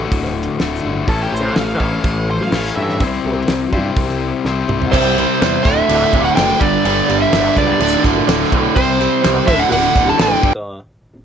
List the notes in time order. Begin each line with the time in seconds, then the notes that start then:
Already playing: D2 A2 D3 A3 F#4
0.12 D1, kick, open hi-hat
0.25 snare
0.59 D1 D2 A2 D3 A3 F#4, snare, open hi-hat
0.85 G1
1.07 A1 A2 E3 A3 C#4 E4 A4, kick, open hi-hat
1.23 G4
1.32 A1 C5
1.56 A1 F5, snare, open hi-hat
1.80 A1 A2 E3 A3 C#4 E4 A4, kick
2.04 A1, kick, open hi-hat
2.31 C5
2.43 F5
2.51 A1 A2 E3 A3 C#4 E4 A4, snare, open hi-hat
2.76 G2 E5
2.89 snare
3.00 C2 C3 G3 C4 E4 G4, kick, open hi-hat
3.04 C5
3.25 C2
3.48 C2, snare, open hi-hat
3.73 G2 C3 G3 C4 E4 G4 C5, kick
3.96 C2, kick, open hi-hat
4.09 snare
4.45 C2 C3 G3 C4 E4 G4 C5, snare
4.68 C2, mid tom
4.82 floor tom
4.91 C2 C3 G3 C4 E4 G4 C5 E5, kick, crash, tambourine
5.18 C3 G3 C4, tambourine, crash
5.42 E2 C3 G3 C4 E4 G4 C5 E5, snare, tambourine, crash
5.63 D1 D2 A2 D3 A3 D4 F#4 A4 D5 E5, kick, tambourine, crash
5.89 D1 D2 A2 D3, tambourine, crash
6.13 D1 D2 A2 D3, kick, crash
6.25 F#5
6.36 F#1 D2 A2 D3 D4 F#4 A4 D5 G5, snare, tambourine, crash
6.59 G1 G2 D3 G3 D4 G4 A4 B4 D5, kick, crash
6.85 G1 G2 D3 G3, tambourine, crash
7.08 G1 G2 D3 G3, tambourine, crash
7.22 E5
7.32 G1 G2 D3 G3 D4 G4 A4 B4, snare, tambourine, crash
7.56 C#2 G2 D3 G3 D5, kick, tambourine, crash
7.79 D1 D2 A2 D3 A3 D4 F#4 A4 D5, tambourine, crash
8.04 G1 D2 A2 D3, kick, tambourine, crash
8.26 D1 D2 A2 D3 D4 F#4 A4 D5, snare, tambourine, crash
8.51 B1 D2 A2 D3, kick, crash
8.74 C2 C3 G3 C4 E4 G4 C5, kick, tambourine, crash
9.00 C3 G3 C4, tambourine, crash
9.21 C2 C3 G3 C4 E4 G4 C5, snare, tambourine, crash
9.45 D1 D2 A2 D3 A3 D4 F#4 A4 D5 E5, kick, crash
9.49 tambourine
9.60 F#5
9.71 D1 D2 A2 D3 F#5, tambourine, crash
9.94 D1 D2 A2 D3, kick, tambourine, crash
10.09 A5
10.16 A1 D2 A2 D3 D4 F#4 A4 D5, snare, crash
10.21 G5, tambourine
10.39 G2 D3 B3 D4 G4 A4 B4
10.43 G1 G3, kick, crash